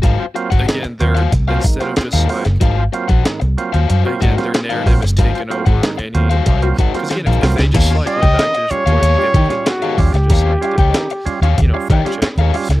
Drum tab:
CC |----------------|----------------|----------------|x---------------|
HH |x-xxxxxxx-xxxxox|x-xxxxxxx-xxxxox|xxxxxxxxxxxxxxox|x-xxxxxxx-xxxxox|
SD |----o------oo--o|----o------oo--o|----o------oo-oo|----o------oo--o|
BD |o--o----o-o-----|o--o------o---o-|o--o----o-o-----|o--o------o---o-|

CC |----------------|
HH |x-xxxxxxx-xxxxox|
SD |----o------oo--o|
BD |o--o----o-o-----|